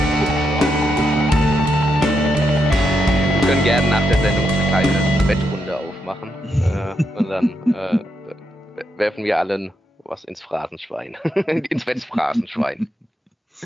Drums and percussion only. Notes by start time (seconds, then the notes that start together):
0.26 crash
0.61 snare, crash
0.97 crash
1.32 kick, crash
1.67 crash
2.02 snare, crash
2.37 crash
2.55 snare
2.72 kick, crash
3.07 kick, crash
3.43 snare, crash
3.78 crash
4.13 kick, crash
4.49 crash
4.84 snare, crash
5.20 kick, crash
5.38 snare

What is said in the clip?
zum Start für Mannheim. Wir können gerne nach der Sendung noch eine kleine Wettrunde aufmachen äh, und dann äh, werfen wir allen was ins Phrasenschwein, ins Wettphrasenschwein.